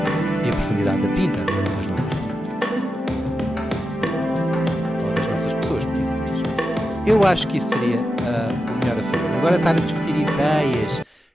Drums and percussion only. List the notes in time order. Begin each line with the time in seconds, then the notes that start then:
0.05 cross-stick, darbuka ka, darbuka tek, low conga, cabasa
0.21 cabasa
0.39 cabasa
0.52 kick, cabasa
0.70 darbuka tek, darbuka dum, cabasa
0.84 cabasa
1.02 darbuka ka, cabasa
1.16 cabasa
1.34 kick, cabasa
1.48 cross-stick, cabasa
1.65 kick, darbuka ka, cabasa
1.80 darbuka ka, cabasa
1.97 darbuka ka, darbuka tek, darbuka dum, low conga, cabasa
2.12 kick, cabasa
2.29 darbuka tek, cabasa
2.44 cabasa
2.61 cross-stick, darbuka ka, darbuka tek, cabasa
2.76 cabasa
2.94 cabasa
3.08 kick, cabasa
3.25 darbuka dum, cabasa
3.39 kick, cabasa
3.57 darbuka tek, cabasa
3.71 kick, cabasa
3.90 cabasa
4.03 cross-stick, low conga, cabasa
4.22 cabasa
4.35 cabasa
4.53 darbuka tek, cabasa
4.67 kick, cabasa
4.85 darbuka tek, cabasa
4.99 cabasa
5.16 cross-stick, darbuka ka, darbuka tek, low conga, cabasa
5.31 cabasa
5.49 cabasa
5.63 kick, cabasa
5.81 darbuka dum, cabasa
5.95 cabasa
6.13 cabasa
6.27 cabasa
6.45 kick, cabasa
6.59 cross-stick, cabasa
6.77 kick, cabasa
6.90 cabasa
7.08 darbuka ka, darbuka tek, low conga, darbuka dum, cabasa
7.22 kick, cabasa
7.41 darbuka tek, cabasa
7.54 cabasa
7.72 cross-stick, darbuka ka, darbuka tek, cabasa
7.86 cabasa
8.04 cabasa
8.18 kick, cabasa
8.36 darbuka dum, cabasa
8.50 kick, cabasa
8.68 darbuka tek, cabasa
8.82 kick, cabasa
9.00 cabasa
9.14 cross-stick, low conga, cabasa
9.32 cabasa
9.46 cabasa
9.63 darbuka tek, cabasa
9.78 kick, cabasa
9.96 darbuka tek, cabasa
10.10 cabasa
10.27 cross-stick, darbuka ka, darbuka tek, low conga, cabasa
10.42 cabasa
10.60 cabasa
10.73 kick, cabasa
10.91 darbuka tek, darbuka dum, cabasa